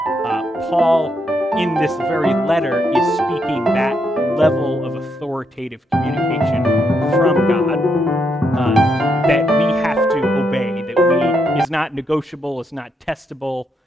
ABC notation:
X:1
M:6/8
L:1/16
Q:3/8=82
K:C
V:1 name="Grand piano"
a2 g2 f2 e4 d2 | a2 g2 f2 e4 d2 | a2 g2 f2 e4 d2 | c6 z6 |
g2 f2 e2 d4 c2 | B8- B2 z2 | g2 f2 e2 d4 c A | B6 c d f e f g |]
V:2 name="Grand piano"
C A E A C E B, G D G D G | A, F C F C F G, G E G B, E | F, A F A D F G, _A F A B, F | [C,EG]6 z6 |
C, D, E, D, C, B,, A,, B,, C, D, E, F, | G, F, E, D, F, E, D,3 C, B,, A,, | C,2 D,2 E,2 A,6 | G,6 F,2 E,2 D,2 |]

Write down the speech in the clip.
Uh, Paul, in this very letter, is speaking that level of authoritative communication from God. Uh, that we have to obey, that we is not negotiable, is not testable,